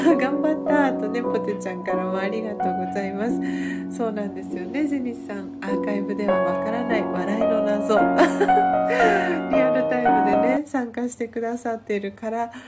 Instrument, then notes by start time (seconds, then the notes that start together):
grand piano
Already playing: C#2 F#3 C#4 D#4 F#4 B4
0.10 C#5
0.66 F#3 C#4 D#4 F#4 D#5
1.24 B1 B4
1.90 F#3 A#3 D#4 F#4 C#5
2.60 F#1 F#5
3.28 F#3 A#3 C#4 F4
4.50 F#3 A#3 C#4 F4
5.68 F#3 A#3 C#4 F4 B4
6.28 F#1 C#5
6.88 F#3 A#3 C#4 F4
7.41 D#5
7.97 F#3 A#3 C#4 F4 F5
8.48 F#5
8.73 D#5
9.00 F#3 A#3 C#4 F4 F5
9.53 D#2 D#5
10.05 F#3 A#3 C#4 D#4 F#5
10.33 D#5